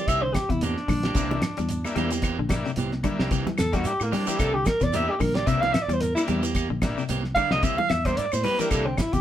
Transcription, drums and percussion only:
0.08 kick medium
0.08 closed hi-hat medium
0.08 high conga soft
0.08 claves medium
0.08 shekere medium
0.34 kick medium
0.34 snare medium
0.34 closed hi-hat soft
0.34 high conga medium
0.34 claves medium
0.34 shekere medium
0.50 kick medium
0.50 closed hi-hat medium
0.50 shekere soft
0.61 closed hi-hat medium
0.61 high conga medium
0.61 shekere medium
0.77 snare soft
0.77 high conga medium
0.88 kick medium
0.88 snare soft
0.88 open hi-hat medium
0.88 low conga medium
0.88 claves medium
0.88 shekere soft
1.03 snare medium
1.03 closed hi-hat medium
1.15 kick medium
1.15 snare soft
1.15 closed hi-hat medium
1.15 high conga soft
1.15 shekere medium
1.31 high conga loud
1.42 snare medium
1.42 closed hi-hat soft
1.42 claves medium
1.42 shekere medium
1.57 snare soft
1.57 closed hi-hat soft
1.57 shekere soft
1.69 closed hi-hat medium
1.69 high conga soft
1.69 shekere medium
1.84 high conga medium
1.84 claves medium
1.84 shekere medium
1.96 closed hi-hat medium
1.96 low conga medium
1.96 shekere soft
2.11 closed hi-hat medium
2.11 shekere medium
2.22 kick medium
2.22 closed hi-hat medium
2.22 high conga soft
2.22 claves medium
2.22 shekere medium
2.49 kick medium
2.49 snare medium
2.49 closed hi-hat soft
2.49 high conga medium
2.49 claves medium
2.49 shekere medium
2.64 snare soft
2.64 shekere soft
2.76 closed hi-hat medium
2.76 high conga medium
2.76 shekere medium
2.92 snare soft
2.92 high conga medium
3.04 kick medium
3.04 closed hi-hat soft
3.04 low conga medium
3.04 claves medium
3.04 shekere soft
3.19 snare medium
3.31 kick medium
3.31 snare soft
3.31 closed hi-hat medium
3.31 shekere medium
3.47 snare soft
3.47 high conga medium
3.47 low conga medium
3.58 snare medium
3.58 closed hi-hat medium
3.58 claves medium
3.58 shekere medium
3.73 kick medium
3.73 snare soft
3.73 closed hi-hat medium
3.73 shekere soft
3.85 closed hi-hat medium
3.85 high conga soft
3.85 shekere medium
4.00 high conga medium
4.00 claves medium
4.00 shekere medium
4.13 snare soft
4.13 open hi-hat medium
4.13 high conga medium
4.13 low conga medium
4.13 shekere soft
4.27 closed hi-hat medium
4.27 shekere medium
4.39 kick medium
4.39 snare soft
4.39 closed hi-hat medium
4.39 high conga soft
4.39 claves medium
4.39 shekere medium
4.66 kick medium
4.66 snare medium
4.66 closed hi-hat medium
4.66 high conga medium
4.66 claves medium
4.66 shekere medium
4.81 kick medium
4.81 snare soft
4.81 closed hi-hat medium
4.81 shekere soft
4.93 closed hi-hat medium
4.93 high conga medium
4.93 shekere medium
5.20 kick medium
5.20 open hi-hat medium
5.20 low conga medium
5.20 claves medium
5.20 shekere soft
5.35 snare medium
5.35 closed hi-hat soft
5.47 kick loud
5.47 closed hi-hat medium
5.47 high conga soft
5.47 shekere medium
5.62 snare soft
5.62 high conga medium
5.74 snare medium
5.74 closed hi-hat medium
5.74 claves medium
5.74 shekere medium
5.89 closed hi-hat medium
5.89 shekere soft
6.01 snare soft
6.01 closed hi-hat medium
6.01 high conga soft
6.01 shekere medium
6.17 high conga medium
6.17 claves medium
6.17 shekere medium
6.28 closed hi-hat medium
6.28 low conga medium
6.28 shekere soft
6.43 closed hi-hat medium
6.43 shekere medium
6.55 kick medium
6.55 closed hi-hat medium
6.55 high conga soft
6.55 claves medium
6.55 shekere medium
6.82 kick medium
6.82 snare medium
6.82 closed hi-hat soft
6.82 high conga medium
6.82 claves medium
6.82 shekere medium
6.98 shekere soft
7.09 closed hi-hat medium
7.09 high conga medium
7.09 shekere medium
7.24 snare soft
7.36 kick medium
7.36 closed hi-hat soft
7.36 low conga medium
7.36 claves medium
7.36 shekere soft
7.51 snare medium
7.63 kick loud
7.63 snare soft
7.63 closed hi-hat medium
7.63 high conga soft
7.63 shekere medium
7.78 high conga medium
7.78 low conga medium
7.90 snare medium
7.90 closed hi-hat soft
7.90 claves medium
7.90 shekere medium
8.05 kick medium
8.05 snare soft
8.05 closed hi-hat medium
8.05 shekere soft
8.17 closed hi-hat medium
8.17 high conga soft
8.17 shekere medium
8.32 high conga medium
8.32 claves medium
8.32 shekere medium
8.44 open hi-hat medium
8.44 low conga medium
8.44 shekere soft
8.59 snare soft
8.59 closed hi-hat medium
8.59 shekere medium
8.71 kick medium
8.71 closed hi-hat medium
8.71 high conga soft
8.71 claves medium
8.71 shekere medium
8.97 kick medium
8.97 snare medium
8.97 closed hi-hat medium
8.97 high conga medium
8.97 claves medium
8.97 shekere medium
9.13 kick medium
9.13 closed hi-hat medium
9.13 shekere soft

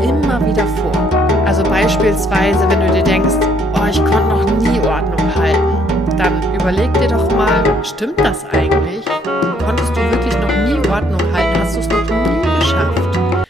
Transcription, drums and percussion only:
0.06 high conga soft
0.23 cowbell medium
0.23 high conga medium
0.23 low timbale medium
0.23 low agogo medium
0.41 high conga medium
0.58 cowbell loud
0.58 low agogo loud
0.58 claves medium
0.76 high conga soft
0.76 low agogo medium
0.94 cowbell medium
0.94 high conga medium
0.94 low timbale medium
0.94 low agogo medium
1.11 cowbell medium
1.11 high conga soft
1.29 cowbell loud
1.29 high conga soft
1.29 low conga medium
1.29 low agogo loud
1.29 claves medium
1.47 high conga soft
1.47 low conga medium
1.65 cowbell medium
1.65 low timbale medium
1.65 low agogo medium
1.82 cowbell medium
1.82 high conga medium
1.82 low agogo loud
1.82 claves medium
2.00 cowbell loud
2.00 high conga soft
2.18 high conga soft
2.35 cowbell medium
2.35 high conga loud
2.35 low timbale medium
2.35 low agogo loud
2.35 claves medium
2.53 cowbell medium
2.53 high conga soft
2.70 cowbell loud
2.70 high conga soft
2.70 low agogo loud
2.70 claves medium
2.88 high bongo medium
2.88 high conga soft
2.88 high timbale medium
3.06 cowbell medium
3.06 low bongo loud
3.06 high conga medium
3.06 low timbale medium
3.06 low agogo medium
3.24 low bongo loud
3.24 low timbale medium
3.41 cowbell loud
3.41 high conga soft
3.41 low agogo loud
3.41 claves medium
3.59 high conga soft
3.59 low agogo medium
3.76 cowbell medium
3.76 high conga loud
3.76 low timbale medium
3.76 low agogo medium
3.94 cowbell medium
3.94 high conga soft
4.12 cowbell loud
4.12 high conga soft
4.12 low conga medium
4.12 low agogo loud
4.12 claves medium
4.30 high conga soft
4.30 low conga medium
4.47 cowbell medium
4.47 high conga soft
4.47 low timbale medium
4.47 low agogo medium
4.65 cowbell medium
4.65 high conga loud
4.65 low agogo loud
4.65 claves medium
4.83 cowbell loud
4.83 high conga soft
5.01 high conga soft
5.18 cowbell medium
5.18 high conga loud
5.18 low timbale medium
5.18 low agogo loud
5.18 claves medium
5.36 cowbell medium
5.36 high conga soft
5.54 cowbell loud
5.54 high conga soft
5.54 low agogo loud
5.54 claves medium
5.71 high conga soft
5.89 cowbell medium
5.89 high conga medium
5.89 low timbale medium
5.89 low agogo medium
6.07 high conga medium
6.24 cowbell loud
6.24 high conga soft
6.24 low agogo loud
6.24 claves medium
6.42 high conga soft
6.42 low agogo medium
6.60 cowbell medium
6.60 high conga loud
6.60 low timbale medium
6.60 low agogo medium
6.77 cowbell medium
6.77 high conga soft
6.94 cowbell loud
6.94 high conga soft
6.94 low conga medium
6.94 low agogo loud
6.94 claves medium
7.14 high conga soft
7.30 cowbell medium
7.30 high conga soft
7.30 low timbale medium
7.30 low agogo medium
7.47 cowbell medium
7.47 high conga medium
7.47 low agogo loud
7.47 claves medium
7.65 cowbell loud
7.65 low conga loud
7.65 high timbale loud
7.65 claves loud
8.18 cowbell loud
8.18 low conga loud
8.18 high timbale medium
8.18 claves loud
8.54 cowbell loud
8.54 low conga loud
8.54 high timbale loud
8.54 claves loud
8.71 cowbell loud
8.71 low conga loud
8.71 high timbale loud
8.71 claves loud
9.07 high bongo medium
9.07 high conga soft
9.07 high timbale medium
9.07 claves medium
9.25 high conga soft
9.25 high timbale medium
9.42 high bongo medium
9.42 high conga medium
9.60 high conga soft
9.60 high timbale medium
9.78 high bongo medium
9.78 high conga soft
9.78 low conga medium
9.78 high timbale medium
9.78 claves medium
9.96 high conga soft
10.13 high bongo medium
10.13 low bongo medium
10.13 high conga soft
10.13 high timbale medium
10.31 high conga medium
10.31 high timbale medium
10.31 claves medium
10.49 high bongo medium
10.49 high conga soft
10.67 high conga soft
10.84 high bongo medium
10.84 high conga medium
10.84 high timbale medium
10.84 claves medium
11.02 high bongo soft
11.02 high conga soft
11.19 high bongo medium
11.19 high conga soft
11.19 high timbale medium
11.19 claves medium
11.37 high bongo soft
11.37 high conga soft
11.55 high bongo medium
11.55 low bongo medium
11.55 high conga medium
11.55 high timbale medium
11.73 high bongo soft
11.90 high bongo medium
11.90 high conga soft
11.90 high timbale medium
11.90 claves medium
12.08 high conga soft
12.08 high timbale medium
12.25 high bongo medium
12.25 high conga medium
12.43 high conga soft
12.43 high timbale medium
12.61 high bongo medium
12.61 high conga soft
12.61 low conga medium
12.61 high timbale loud
12.61 claves medium
12.79 high conga soft
12.79 low conga medium
12.96 high bongo medium
12.96 low bongo medium
12.96 high conga soft
12.96 high timbale medium
13.14 high conga medium
13.14 high timbale medium
13.14 claves medium
13.32 high bongo medium
13.32 high conga soft

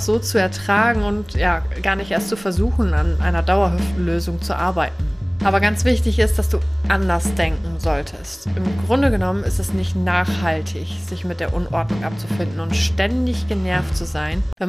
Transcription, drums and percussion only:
0.13 ride medium
0.36 snare soft
0.54 ride medium
0.77 snare loud
0.94 kick medium
0.94 ride medium
1.35 kick loud
1.35 ride medium
1.76 ride medium
1.99 snare soft
2.16 snare loud
2.16 ride medium
2.38 ride soft
2.56 kick medium
2.56 ride medium
2.97 kick loud
2.97 ride medium
3.20 snare soft
3.38 ride medium
3.60 snare soft
3.78 snare loud
3.78 ride medium
4.18 ride medium
4.41 snare soft
4.59 ride medium
4.99 kick medium
4.99 ride medium
5.40 snare loud
5.40 ride medium
5.63 snare medium
5.81 ride medium
6.02 ride soft
6.21 kick loud
6.21 ride medium
6.61 ride medium
6.84 snare soft
7.02 ride medium
7.25 snare loud
7.43 kick medium
7.43 ride medium
7.83 kick loud
7.83 ride medium
8.24 ride medium
8.47 snare soft
8.65 snare loud
8.65 ride medium
8.86 ride soft
9.05 kick medium
9.05 ride medium
9.46 kick loud
9.46 ride medium
9.69 snare soft
9.86 ride medium
10.09 snare soft
10.27 snare loud
10.27 ride medium
10.67 ride medium
10.90 snare soft
11.08 ride medium
11.48 kick medium
11.48 ride medium
11.89 snare loud
11.89 ride medium
12.12 snare medium
12.29 snare medium
12.29 ride medium
12.51 ride soft
12.70 snare loud
12.70 ride medium
13.10 ride medium
13.33 snare soft
13.51 ride medium
13.74 snare medium
13.92 kick medium
13.92 ride medium
14.32 kick loud
14.32 ride medium

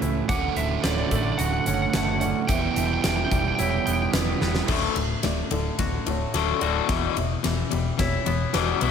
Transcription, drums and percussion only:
0.02 closed hi-hat medium
0.29 kick medium
0.29 closed hi-hat medium
0.56 closed hi-hat medium
0.84 snare medium
0.84 closed hi-hat medium
1.11 kick medium
1.11 closed hi-hat medium
1.39 closed hi-hat medium
1.66 closed hi-hat medium
1.93 snare medium
1.93 closed hi-hat medium
2.21 closed hi-hat medium
2.49 kick medium
2.49 closed hi-hat medium
2.76 closed hi-hat medium
3.04 snare loud
3.04 closed hi-hat medium
3.31 kick medium
3.31 closed hi-hat medium
3.59 closed hi-hat medium
3.87 closed hi-hat medium
4.14 snare loud
4.14 closed hi-hat medium
4.41 snare medium
4.55 snare medium
4.68 kick medium
4.68 snare soft
4.68 crash loud
4.96 ride medium
5.23 snare soft
5.23 ride medium
5.51 ride medium
5.79 kick medium
5.79 snare soft
5.79 ride medium
6.06 ride medium
6.34 snare soft
6.34 ride medium
6.61 ride medium
6.89 kick loud
6.89 snare medium
6.89 ride medium
7.17 ride medium
7.44 snare medium
7.44 ride medium
7.71 ride medium
7.99 kick medium
7.99 snare medium
7.99 ride medium
8.26 ride medium
8.54 snare medium
8.54 ride medium
8.81 ride medium

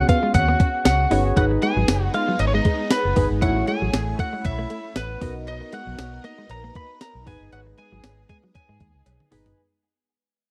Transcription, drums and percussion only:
0.09 kick medium
0.09 closed hi-hat medium
0.34 kick loud
0.34 closed hi-hat medium
0.34 cowbell medium
0.60 kick loud
0.60 closed hi-hat medium
0.85 snare loud
0.85 closed hi-hat loud
0.85 tambourine medium
0.85 cowbell medium
1.11 open hi-hat medium
1.37 kick loud
1.37 closed hi-hat medium
1.37 cowbell medium
1.62 closed hi-hat medium
1.88 snare loud
1.88 closed hi-hat medium
1.88 tambourine medium
1.88 cowbell medium
2.14 closed hi-hat medium
2.39 closed hi-hat medium
2.39 cowbell medium
2.65 kick medium
2.65 closed hi-hat medium
2.90 snare loud
2.90 closed hi-hat loud
2.90 tambourine medium
2.90 cowbell medium
3.16 kick loud
3.16 open hi-hat medium
3.42 kick loud
3.42 closed hi-hat medium
3.42 cowbell medium
3.67 closed hi-hat medium
3.93 snare loud
3.93 closed hi-hat medium
3.93 tambourine medium
3.93 cowbell medium
4.19 kick medium
4.19 closed hi-hat medium
4.45 kick medium
4.45 closed hi-hat medium
4.45 cowbell medium
4.70 closed hi-hat medium
4.96 snare loud
4.96 closed hi-hat loud
4.96 tambourine medium
4.96 cowbell medium
5.21 kick loud
5.21 open hi-hat medium
5.47 closed hi-hat medium
5.47 cowbell medium
5.72 closed hi-hat medium
5.98 snare loud
5.98 closed hi-hat medium
5.98 tambourine medium
5.98 cowbell medium
6.24 closed hi-hat medium
6.50 closed hi-hat medium
6.50 cowbell medium
6.75 kick medium
6.75 closed hi-hat medium
7.01 snare loud
7.01 closed hi-hat loud
7.01 tambourine medium
7.01 cowbell medium
7.27 kick loud
7.27 open hi-hat medium
7.52 closed hi-hat medium
7.52 cowbell medium
7.78 closed hi-hat medium
8.04 snare loud
8.04 closed hi-hat medium
8.04 tambourine medium
8.04 cowbell medium
8.29 kick loud
8.29 closed hi-hat medium
8.55 kick medium
8.55 closed hi-hat medium
8.55 cowbell medium
8.80 kick medium
8.80 closed hi-hat medium
9.06 closed hi-hat loud
9.06 high tom medium
9.06 cowbell medium
9.20 mid tom medium
9.32 mid tom loud
9.32 open hi-hat medium
9.46 floor tom loud

